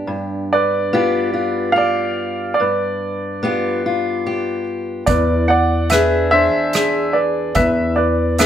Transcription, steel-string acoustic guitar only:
0.00 0.93 B3 soft
0.00 0.93 D4 soft
0.00 0.94 G4 medium
0.07 2.52 G2 medium
0.93 3.42 B3 medium
0.93 1.33 F4 soft
0.93 1.75 G4 medium
1.34 2.53 F4 soft
1.76 2.53 G4 medium
2.60 5.03 G2 medium
3.43 6.93 B3 soft
3.43 3.84 F4 medium
3.43 4.25 G4 medium
3.86 5.04 F4 soft
4.26 5.03 G4 medium
5.09 7.52 E2 medium
5.92 6.32 D4 medium
5.92 6.74 G#4 medium
6.32 7.51 D4 soft
6.75 7.52 G#4 medium
7.58 8.46 E2 medium
8.39 8.46 B3 soft
8.39 8.46 D4 soft
8.39 8.46 G#4 medium

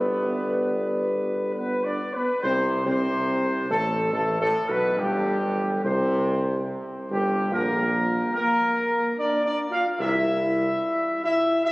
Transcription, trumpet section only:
0.00 1.51 B4 medium
1.54 1.82 B4 medium
1.84 2.14 D5 medium
2.14 2.43 B4 medium
2.43 2.83 C5 loud
2.86 3.66 C5 loud
3.71 4.10 A4 loud
4.13 4.39 A4 loud
4.41 4.67 A4 loud
4.69 4.98 B4 loud
4.97 5.84 G4 loud
5.84 6.64 C5 medium
7.10 7.49 G4 loud
7.53 8.31 A#4 medium
8.35 9.13 A#4 loud
9.18 9.43 D5 loud
9.45 9.57 D5 loud
9.73 9.85 F5 loud
9.99 11.20 E5 loud
11.23 11.62 E5 loud
11.65 11.71 E5 loud

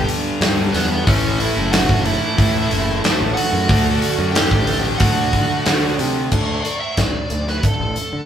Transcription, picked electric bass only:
0.41 0.69 G2 medium
0.74 1.02 E2 loud
1.08 1.50 A1 loud
1.57 1.85 F#1 medium
1.89 2.17 F#1 loud
2.39 2.67 A2 medium
2.72 3.00 F#1 medium
3.21 3.35 A1 medium
3.53 3.67 F#2 medium
3.70 3.98 D2 loud
4.18 4.47 F#2 medium
4.51 4.94 A1 medium
5.00 5.29 D2 loud
5.67 5.95 D3 medium
5.99 6.28 C3 loud
6.32 6.60 D2 loud
6.97 7.12 A1 medium
7.31 7.59 D2 medium
7.80 7.95 A1 medium
8.13 8.26 D3 medium

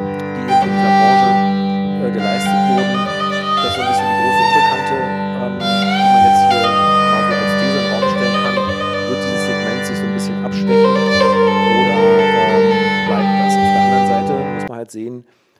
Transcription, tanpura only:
0.00 3.67 G2 medium
0.00 1.84 D3 medium
0.00 0.62 G3 medium
0.62 1.22 G3 medium
1.22 2.44 G3 medium
1.84 4.33 D3 soft
2.44 3.06 G3 medium
3.06 4.95 G3 soft
3.67 6.20 G2 medium
4.33 6.80 D3 medium
4.95 5.57 G3 soft
5.57 7.44 G3 medium
6.20 8.66 G2 medium
6.81 9.28 D3 medium
7.44 8.06 G3 medium
8.06 9.89 G3 medium
8.67 11.13 G2 medium
9.28 11.77 D3 medium
9.89 10.53 G3 medium
10.53 12.39 G3 medium
11.13 13.61 G2 medium
11.77 14.25 D3 medium
12.39 13.02 G3 medium
13.02 14.68 G3 medium
13.62 14.68 G2 medium
14.25 14.68 D3 medium

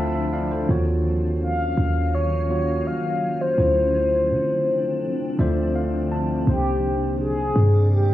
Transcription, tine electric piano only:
0.00 0.59 D3 medium
0.00 0.59 A3 medium
0.00 0.60 F4 medium
0.00 0.51 C5 medium
0.00 0.15 E5 medium
0.00 0.33 F5 medium
0.00 0.71 G5 medium
0.00 0.70 A5 medium
0.00 0.70 B5 medium
0.15 0.32 E5 medium
0.33 0.50 D5 medium
0.33 0.50 F5 medium
0.51 0.86 A4 medium
0.51 0.85 C5 medium
0.68 2.00 D#3 medium
0.68 2.01 A#3 medium
0.68 2.01 F4 medium
0.68 2.01 F#4 medium
0.68 2.02 C#5 medium
2.49 3.48 D#3 medium
2.49 3.48 A#3 medium
2.49 3.49 F4 medium
2.49 3.49 F#4 medium
2.49 3.49 C#5 medium
3.57 4.89 D3 medium
3.57 4.90 A3 medium
3.57 4.90 E4 medium
3.57 4.90 F4 medium
3.57 4.91 C5 medium
5.38 6.37 D3 medium
5.38 6.37 A3 medium
5.38 6.38 F4 medium
5.38 6.38 C5 loud
5.38 5.72 D5 medium
5.38 6.38 E5 medium
5.75 6.09 F5 medium
6.12 6.45 A5 medium
6.46 7.79 C3 medium
6.46 7.79 A#3 medium
6.46 7.79 D4 medium
6.46 7.79 D#4 medium
6.46 7.80 C5 medium

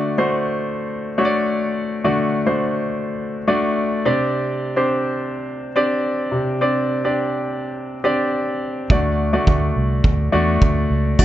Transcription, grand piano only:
0.00 0.57 D3 soft
0.00 0.15 A3 medium
0.00 0.15 D4 medium
0.00 0.15 F#4 medium
0.00 0.15 D5 medium
0.18 1.09 A3 medium
0.18 1.10 D4 medium
0.18 1.10 F#4 medium
0.18 1.10 C5 medium
1.18 1.96 A3 medium
1.18 1.96 D4 medium
1.18 1.97 F#4 medium
1.18 1.25 C#5 medium
1.25 2.00 D5 medium
2.04 2.86 D3 medium
2.04 2.43 A3 medium
2.04 2.44 D4 medium
2.04 2.44 F#4 medium
2.04 2.44 D5 medium
2.46 3.38 A3 medium
2.46 3.38 D4 soft
2.46 3.38 F#4 soft
2.46 3.38 C5 medium
3.47 4.05 A3 medium
3.47 4.04 D4 medium
3.47 4.05 F#4 medium
3.47 4.04 D5 medium
4.05 4.87 C3 medium
4.05 4.70 C4 medium
4.05 4.70 D4 medium
4.05 4.70 G4 medium
4.05 4.70 D5 medium
4.76 5.67 C4 medium
4.76 5.68 D4 medium
4.76 5.68 G4 medium
4.76 5.68 C5 medium
5.76 6.54 C4 medium
5.76 6.54 D4 medium
5.76 6.54 G4 medium
5.76 6.54 D5 medium
6.32 7.14 C3 medium
6.61 7.01 C4 medium
6.61 7.01 D4 medium
6.61 7.01 G4 soft
6.61 7.01 D5 medium
7.04 7.96 C4 medium
7.04 7.96 D4 medium
7.04 7.96 G4 medium
7.04 7.96 D5 medium
8.04 8.83 C4 medium
8.04 8.83 D4 medium
8.04 8.83 G4 medium
8.04 8.83 D5 medium
8.91 9.72 D3 medium
8.91 9.30 A3 medium
8.91 9.30 D4 medium
8.91 9.30 F#4 medium
8.91 9.30 D5 medium
9.33 10.24 A3 medium
9.33 10.25 D4 medium
9.33 10.25 F#4 medium
9.33 10.25 D5 medium
10.32 11.11 A3 medium
10.32 11.11 D4 medium
10.32 11.11 F#4 medium
10.32 11.11 D5 medium
11.19 11.25 D3 medium
11.19 11.25 A3 medium
11.19 11.25 D4 medium
11.19 11.25 F#4 medium
11.19 11.25 D5 medium

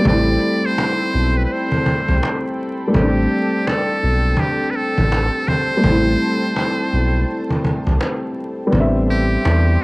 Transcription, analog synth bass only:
0.06 0.37 A1 loud
1.14 1.46 B1 medium
2.09 2.21 C2 medium
2.95 3.27 A1 loud
4.03 4.35 B1 medium
4.98 5.29 A1 medium
5.84 6.16 A1 loud
6.93 7.25 B1 medium
7.87 7.99 C2 medium
8.73 9.37 A1 loud
9.46 9.77 E2 medium

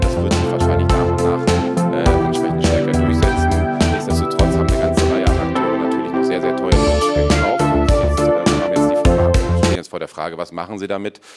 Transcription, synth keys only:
0.02 0.27 C4 medium
0.02 0.27 F4 medium
0.02 0.27 A4 medium
0.31 0.56 C4 medium
0.31 0.56 F4 medium
0.31 0.56 A4 loud
0.60 0.85 C4 medium
0.60 0.85 F4 medium
0.60 0.85 A4 loud
0.90 1.14 C4 loud
0.90 1.14 F4 loud
0.90 1.14 A4 loud
1.19 1.43 C4 medium
1.19 1.43 F4 medium
1.19 1.43 A4 loud
1.48 1.72 C4 medium
1.48 1.72 F4 medium
1.48 1.72 A4 loud
1.77 2.01 C4 medium
1.77 2.01 F4 medium
1.77 2.01 A4 loud
2.06 2.31 B3 loud
2.06 2.31 E4 loud
2.06 2.31 G4 loud
2.35 2.60 B3 medium
2.35 2.60 E4 medium
2.35 2.60 G4 medium
2.64 2.89 B3 medium
2.64 2.89 E4 medium
2.64 2.89 G4 medium
2.93 3.18 B3 medium
2.93 3.18 E4 medium
2.93 3.18 G4 medium
3.22 3.47 B3 loud
3.22 3.47 E4 medium
3.22 3.47 G4 loud
3.51 3.76 B3 medium
3.51 3.76 E4 medium
3.51 3.76 G4 medium
3.81 4.05 B3 medium
3.81 4.05 E4 medium
3.81 4.05 A4 medium
4.10 4.34 B3 medium
4.10 4.34 E4 medium
4.10 4.34 G4 medium
4.39 4.64 C4 medium
4.39 4.64 E4 medium
4.39 4.64 G4 loud
4.68 4.93 C4 medium
4.68 4.93 E4 medium
4.68 4.93 G4 medium
4.97 5.22 C4 medium
4.97 5.22 E4 medium
4.97 5.22 G4 loud
5.26 5.51 C4 medium
5.26 5.51 E4 medium
5.26 5.51 G4 loud
5.55 5.80 C4 loud
5.55 5.80 E4 loud
5.55 5.80 A4 loud
5.85 6.09 C4 medium
5.85 6.09 E4 medium
5.85 6.09 A4 loud
5.85 6.12 A5 medium
6.14 6.38 C4 medium
6.14 6.38 E4 medium
6.14 6.38 G4 loud
6.14 6.41 G5 medium
6.43 6.67 C4 medium
6.43 6.67 E4 medium
6.43 6.67 G4 loud
6.43 6.70 G5 medium
6.72 6.97 D4 loud
6.72 6.97 F4 medium
6.72 6.97 A4 loud
7.01 7.26 D4 medium
7.01 7.26 F4 medium
7.01 7.26 A4 medium
7.30 7.55 D4 medium
7.30 7.55 F4 medium
7.30 7.55 A4 medium
7.60 7.84 D4 loud
7.60 7.84 F4 medium
7.60 7.84 A4 loud
7.89 8.13 D4 medium
7.89 8.13 F4 medium
7.89 8.13 A4 medium
8.18 8.42 D4 loud
8.18 8.42 F4 medium
8.18 8.42 A4 loud
8.47 8.71 D4 medium
8.47 8.71 F4 medium
8.47 8.71 A4 medium
8.76 9.00 D4 medium
8.76 9.00 F4 medium
8.76 9.00 A4 loud
9.05 9.30 C4 loud
9.05 9.30 F4 medium
9.05 9.30 A4 loud
9.34 9.59 C4 medium
9.34 9.59 F4 medium
9.34 9.59 A4 medium
9.63 9.75 C4 medium
9.63 9.75 F4 medium
9.63 9.75 A4 medium

